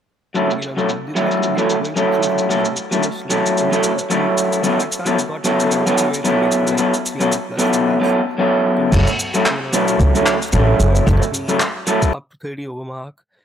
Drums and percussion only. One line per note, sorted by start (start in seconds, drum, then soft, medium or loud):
0.35 cabasa soft
0.50 cabasa soft
0.62 cabasa medium
0.78 cabasa soft
0.89 cabasa medium
1.16 cabasa medium
1.31 cabasa soft
1.43 cabasa soft
1.58 cabasa soft
1.70 cabasa medium
1.85 cabasa soft
1.97 cabasa medium
2.23 cabasa medium
2.38 cabasa soft
2.51 cabasa soft
2.65 cabasa soft
2.76 cabasa medium
2.92 cabasa soft
3.03 cabasa medium
3.30 cabasa medium
3.46 cabasa medium
3.57 cabasa medium
3.73 cabasa soft
3.83 cabasa medium
3.99 cabasa soft
4.11 cabasa medium
4.38 cabasa medium
4.53 cabasa soft
4.64 cabasa medium
4.80 cabasa soft
4.92 cabasa medium
5.06 cabasa soft
5.19 cabasa medium
5.45 cabasa medium
5.60 cabasa soft
5.71 cabasa medium
5.87 cabasa soft
5.98 cabasa loud
6.14 cabasa soft
6.25 cabasa medium
6.52 cabasa medium
6.67 cabasa soft
6.78 cabasa medium
6.94 cabasa soft
7.06 cabasa medium
7.21 cabasa soft
7.32 cabasa medium
7.59 cabasa medium
7.73 cabasa soft
8.92 kick loud
8.92 crash medium
8.92 cabasa medium
9.07 cabasa soft
9.19 cabasa medium
9.34 cabasa soft
9.45 clap medium
9.45 cabasa medium
9.73 cabasa medium
9.88 cabasa soft
10.00 kick loud
10.00 cabasa medium
10.15 cabasa soft
10.26 clap medium
10.26 cabasa medium
10.42 cabasa soft
10.53 cabasa medium
10.80 cabasa medium
10.95 cabasa soft
11.07 kick loud
11.07 cabasa soft
11.22 cabasa soft
11.34 cabasa medium
11.49 cabasa soft
11.60 clap medium
11.60 cabasa medium
11.87 cabasa medium
12.02 kick medium
12.02 cabasa soft